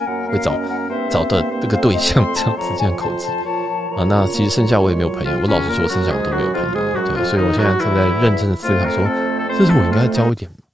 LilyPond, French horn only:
\new Staff \with { instrumentName = "French horn" } { \clef bass \time 4/4 \key bes \minor \tempo 4 = 142 bes8 bes8 bes8 bes8 bes8 bes8 bes8 bes8 | a8 a8 a8 a8 f8 f8 f8 f8 | f8 f8 f8 des8 bes8 ges8 aes8 ges8 | f8 des8 bes8 ges8 aes8 ges8 f8 aes8 |
ges8 f8 ees8 ges8 e4. r8 | a4 c'4 c'4 a4 | }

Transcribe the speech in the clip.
会找找的这个对象这样子这样口技。啊，那其实剩下我也没有朋友。我老实说，剩下我都没有朋友，对，所以我现在正在认真的思考，说是不是我应该交一点，